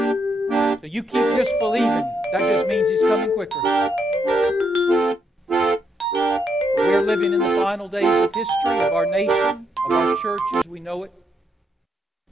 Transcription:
Already playing: A#3 D4 G4
0.49 A#3 D4 G4
1.13 A#3 D4 G4 A#4
1.31 C5
1.47 D5
1.61 F5
1.76 A#3 D4 G4
2.24 D5
2.38 C4 F4 A4 D5
2.55 C5
2.71 A4
3.01 C4 F4 A4
3.51 A#5
3.63 D4 G4 A#4 G5
3.81 F5
3.98 D5
4.13 C5
4.26 D4 G4 A#4
4.44 G4
4.60 F4
4.75 F4
4.89 C4 F4 A4
5.50 C4 F4 A4
6.00 A#5
6.13 D4 G4 A#4 G5
6.31 F5
6.47 D5
6.61 C5
6.77 D4 G4 A#4
6.93 G4
7.09 F4
7.23 F4
7.39 C4 F4 A4
8.01 C4 F4 A4
8.34 A#5
8.49 G5
8.65 D4 G4 A#4 F5
8.80 D5
9.28 D4 G4 A#4
9.77 C6
9.90 C4 F4 A4 D6
10.38 C6
10.53 C4 F4 A4 C6

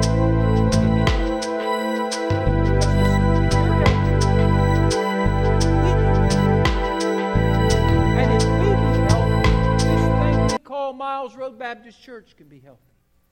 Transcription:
Already playing: A1 A3 E4 B4 C5 G5 B5
0.02 cabasa
0.72 A1, mid tom, cabasa
1.07 kick, cross-stick
1.42 cabasa
2.12 cabasa
2.30 mid tom
2.47 G1 G3
2.81 cabasa
3.41 A4
3.51 G1, mid tom, cabasa
3.86 G1, kick, cross-stick
4.21 cabasa
4.91 cabasa
5.26 G1
5.61 cabasa
6.30 G1, mid tom, cabasa
6.65 kick, cross-stick
7.00 cabasa
7.35 A1
7.70 E1, cabasa
7.89 mid tom
8.05 A1 A3
8.36 C5, cabasa
9.09 A1, mid tom, cabasa
9.44 A1, kick, cross-stick
9.79 cabasa
10.49 cabasa

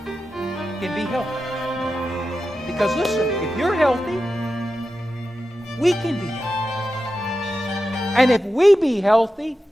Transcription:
Already playing: D#2
0.06 G4 A#5
0.19 G5
0.31 G2 F4 D5 G5
0.43 A#5
0.56 D#4 G5
0.69 A#5
0.81 D4 G5
0.94 A#5
1.05 C3 C4 D#5
1.19 G5
1.32 D#5 F5
1.44 G5
1.56 D#5
1.71 G5
1.80 F2 D5 F5
1.95 G#5
2.06 C5 F5
2.20 G#5
2.31 D5 F5
2.43 G#5
2.54 D#2 D#5
2.68 G5
2.79 C5 D#5
2.93 G5
3.04 A4 D#5
3.19 G5
3.29 F2 G4 C5 C6
3.44 A5
3.55 F4 C6
3.69 A5
3.80 C4 C6
3.95 A5
4.06 A#2 A#3 D5 F5
4.22 D5
4.35 F5
4.47 D5
4.62 F5
4.74 D5
4.85 A#2 F5
4.99 D5
5.13 F5
5.25 D5
5.39 F5
5.51 D5
5.64 A#2 D5
5.91 G5
6.16 F5
6.29 G5
6.41 A2 C5 A5
6.67 G5
6.93 F5
7.05 A5
7.17 G2 A#4 D5
7.43 A#5
7.68 G5
7.93 A#4 G5
8.18 C5
8.31 A4

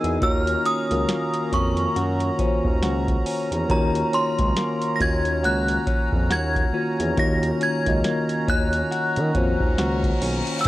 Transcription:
Already playing: E3 A#3 B3 D#4 E4 F#4 G#4 A#4 C#5 G#5 E6
0.04 E2, closed hi-hat
0.20 D#2 D#3 A#3 C#4 F4 F#4 C#5 A#5 E6, kick, closed hi-hat
0.34 F6
0.47 closed hi-hat
0.65 C#4 D#6, closed hi-hat
0.89 C#2 D#3 A#3 F4 F#4 A#4, closed hi-hat
1.09 A#3, snare, closed hi-hat
1.34 closed hi-hat
1.52 F2 C#4 C#6, kick, closed hi-hat
1.77 closed hi-hat
1.96 F#2 F#4, closed hi-hat
2.20 closed hi-hat
2.38 D#3 A#3 C#4 F4 F#4 C5, kick, closed hi-hat
2.47 C#5
2.65 D#2, kick
2.83 C#2 F#4, snare, closed hi-hat
3.08 kick, closed hi-hat
3.26 C#4, open hi-hat
3.52 E2, closed hi-hat
3.68 D#2 D#3 A#3 F4 F#4 C#5 A#5, kick, closed hi-hat
3.95 closed hi-hat
4.13 C#4 C6, closed hi-hat
4.39 C#2, kick, closed hi-hat
4.57 A#3, snare, closed hi-hat
4.82 closed hi-hat
4.96 D#3 A#3 A#6
5.00 D#2 C#4 F4 F#4 C#5 G#6, kick, closed hi-hat
5.25 closed hi-hat
5.44 C#2 F#4 F#6, closed hi-hat
5.68 closed hi-hat
5.87 C#4, kick, closed hi-hat
6.13 F2, kick
6.30 D#2 F#4 G#6, snare, closed hi-hat
6.56 kick, closed hi-hat
6.73 D#3 A#3 C#4 F4 F#4 C#5
7.00 E2, closed hi-hat
7.16 D#2 D#3 A#3 F4 F#4 C#5 A#6, kick, closed hi-hat
7.43 closed hi-hat
7.61 C#4 G#6, closed hi-hat
7.85 C#2 D#3 A#3 F4 F#4 D#5, kick, closed hi-hat
8.04 A#3, snare, closed hi-hat
8.29 closed hi-hat
8.48 D#2 C#4 F#6, kick, closed hi-hat
8.73 closed hi-hat
8.91 F#4, closed hi-hat, reverse cymbal
9.16 D#3, closed hi-hat
9.34 F2 D#3 A#3 C#4 F4 F#4 C5, kick, closed hi-hat
9.60 D#2, kick
9.78 C#2 F#4, snare, closed hi-hat
10.03 kick, closed hi-hat
10.22 B1 C#4, open hi-hat
10.47 closed hi-hat
10.59 E6, closed hi-hat
10.64 A#2 A#3

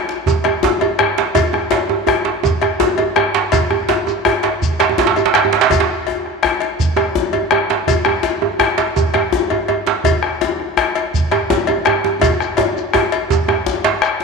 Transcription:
0.09 djembe slap
0.26 bombo low, djembe tone, shekere
0.44 bombo rim, cowbell, djembe slap, djembe tone
0.63 djembe slap, djembe tone, djembe bass
0.81 cowbell, djembe tone
0.99 bombo rim, cowbell, djembe tone
1.18 djembe slap
1.35 bombo low, cowbell, djembe tone, djembe bass, shekere
1.53 bombo rim, djembe tone
1.71 cowbell, djembe slap, djembe tone
1.89 bombo rim, djembe tone
2.07 bombo rim, cowbell, djembe tone, djembe bass
2.25 djembe slap
2.43 bombo low, djembe tone, shekere
2.62 bombo rim, cowbell, djembe slap, djembe tone
2.80 djembe slap, djembe tone, djembe bass
2.98 cowbell, djembe tone
3.16 bombo rim, cowbell, djembe tone
3.34 djembe slap
3.52 bombo low, cowbell, djembe tone, djembe bass, shekere
3.71 bombo rim, djembe slap, djembe tone
3.89 cowbell, djembe slap, djembe tone
4.07 djembe tone, shekere
4.25 bombo rim, cowbell, djembe tone, djembe bass
4.43 cowbell, djembe slap
4.62 bombo rim, bombo low, shekere
4.80 bombo rim, cowbell, djembe slap, shekere
4.89 djembe tone
4.98 bombo rim, djembe slap, djembe tone, djembe bass
5.07 djembe slap
5.16 cowbell, djembe tone, shekere
5.26 djembe slap
5.34 bombo rim, cowbell, djembe slap
5.45 djembe tone
5.53 djembe slap
5.61 djembe slap
5.70 bombo low, cowbell, djembe tone, djembe bass, shekere
5.80 djembe slap
6.07 cowbell, djembe tone
6.26 bombo rim
6.43 bombo rim, cowbell, djembe bass
6.60 cowbell, djembe slap
6.80 bombo low, shekere
6.96 bombo rim, cowbell, djembe slap, djembe tone
7.15 djembe slap, djembe tone, djembe bass
7.33 cowbell, djembe tone
7.51 bombo rim, cowbell, djembe tone
7.70 djembe slap
7.87 bombo low, cowbell, djembe tone, djembe bass, shekere
8.05 bombo rim, djembe tone
8.23 cowbell, djembe slap, djembe tone
8.41 bombo rim, djembe tone
8.59 bombo rim, cowbell, djembe tone, djembe bass
8.78 cowbell, djembe slap
8.96 bombo low, djembe tone, shekere
9.14 bombo rim, cowbell, djembe tone
9.33 djembe slap, djembe tone, djembe bass
9.50 cowbell, djembe tone
9.68 cowbell, djembe tone
9.87 djembe slap
10.04 bombo low, cowbell, djembe tone, djembe bass, shekere
10.23 bombo rim
10.41 cowbell, djembe slap, djembe tone
10.60 bombo rim
10.77 bombo rim, cowbell, djembe bass
10.95 cowbell, djembe slap
11.14 bombo low, shekere
11.31 bombo rim, cowbell, djembe slap, djembe tone
11.50 djembe slap, djembe tone, djembe bass
11.67 cowbell, djembe tone
11.85 bombo rim, cowbell, djembe tone
12.04 djembe slap, djembe tone
12.21 bombo low, cowbell, djembe tone, djembe bass, shekere
12.40 bombo rim, shekere
12.57 bombo rim, cowbell, djembe slap, djembe tone
12.77 shekere
12.93 bombo rim, cowbell, djembe tone, djembe bass
13.12 cowbell, djembe slap
13.30 bombo rim, bombo low, djembe tone, shekere
13.48 bombo rim, djembe tone
13.66 bombo rim, djembe slap, djembe bass, shekere
13.84 bombo rim, cowbell, djembe slap
14.02 bombo rim, cowbell, djembe slap, shekere

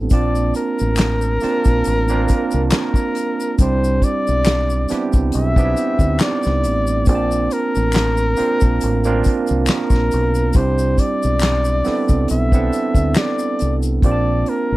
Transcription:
Already playing: B3 C4 D4 E4 G4 A4
0.10 A#1 A#3 C4 D4 F4 D5 A5, kick, closed hi-hat, shaker
0.35 shaker
0.54 A#4, closed hi-hat, shaker
0.79 A1, shaker
0.96 finger snap, snare, clap, closed hi-hat, shaker
1.21 shaker
1.41 A#3 C4 D4 F4 A5, muted fingered electric bass stroke, snare, closed hi-hat, shaker
1.65 A#1, kick, closed hi-hat, shaker
1.84 A1, closed hi-hat, shaker
2.08 A#3 C4 D4 F4 A#4, shaker
2.28 kick, closed hi-hat, shaker
2.51 C2, closed hi-hat, shaker
2.71 A#4, finger snap, snare, clap, closed hi-hat, shaker
2.94 kick, shaker
3.15 closed hi-hat, shaker
3.40 shaker
3.58 C2 G3 C4 D4 E4 G4 C5, kick, closed hi-hat, shaker
3.84 shaker
4.02 D5, kick, closed hi-hat, shaker
4.27 B1, shaker
4.45 finger snap, snare, clap, closed hi-hat, shaker
4.70 shaker
4.89 B3 C4 D4 E4 G4, muted fingered electric bass stroke, snare, closed hi-hat, shaker
5.13 C2, kick, closed hi-hat, shaker
5.32 B1 E5, closed hi-hat, shaker
5.56 B3 C4 D4 D#4 G4, kick, shaker
5.65 E4
5.77 closed hi-hat, shaker
5.99 D2, kick, shaker
6.19 D5, finger snap, snare, clap, closed hi-hat, shaker
6.43 C2, snare, shaker
6.64 A1, closed hi-hat, shaker
6.87 shaker
7.06 A#1 A#3 C4 D4 F4 G#4 D5, kick, closed hi-hat, shaker
7.15 A5
7.31 shaker
7.51 A#4, closed hi-hat, shaker
7.75 A1, shaker
7.92 finger snap, clap, closed hi-hat, shaker
7.96 snare
8.17 shaker
8.37 A#3 C4 D4 F4 A#4, muted fingered electric bass stroke, closed hi-hat, shaker
8.60 A#1, kick, closed hi-hat, shaker
8.81 A1, closed hi-hat, shaker
9.04 A#3 C4 D4 F4 A#4, shaker
9.24 kick, closed hi-hat, shaker
9.47 C2, shaker
9.66 A#4, finger snap, snare, clap, closed hi-hat, shaker
9.90 A#1, kick, snare, shaker
10.11 B1, closed hi-hat, shaker
10.35 shaker
10.53 C2 G3 C4 D4 E4 G4 C5, kick, closed hi-hat, shaker
10.78 shaker
10.98 D5, kick, closed hi-hat, shaker
11.23 B1, shaker
11.40 finger snap, snare, clap, closed hi-hat, shaker
11.65 shaker
11.84 B3 C4 D4 E4 A4, muted fingered electric bass stroke, snare, open hi-hat, shaker
12.08 C2, kick, closed hi-hat, shaker
12.28 B1 E5, closed hi-hat, shaker
12.52 B3 C4 D4 E4 A4, kick, shaker
12.73 closed hi-hat, shaker
12.95 D2, kick, closed hi-hat, shaker
13.15 D5, finger snap, snare, clap, closed hi-hat, shaker
13.39 shaker
13.59 C2, closed hi-hat, shaker
13.83 closed hi-hat, shaker
14.02 A#1 A#3 C4 D4 F4 G4 D5, kick, closed hi-hat
14.11 A5
14.46 A#4, closed hi-hat
14.72 A1

